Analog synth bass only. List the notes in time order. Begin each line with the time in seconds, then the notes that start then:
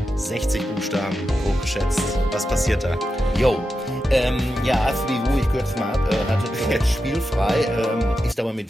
0.08 G#1
0.42 G#1
1.29 F1
1.46 F1
1.81 F1
1.98 F1
2.15 F1
2.49 F1
2.67 F1
2.84 F1
3.18 D#1
3.36 F1
3.53 F2
3.87 C2
4.05 G1
4.22 G1
4.56 G1
4.74 G1
4.91 G1
5.25 G1
5.43 G1
5.60 G1
5.94 F1
6.12 G1
6.29 G2
6.63 D2
6.80 A#1
6.98 A#1
7.32 A#1
7.49 A#1
7.67 A#1
8.01 A#1
8.18 A#1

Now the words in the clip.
60 Buchstaben, grob geschätzt. Was passiert da? Jo, ähm, ja, Asvivu, ich kürze mal ab, äh, hatte zuletzt spielfrei, ähm, ist aber mit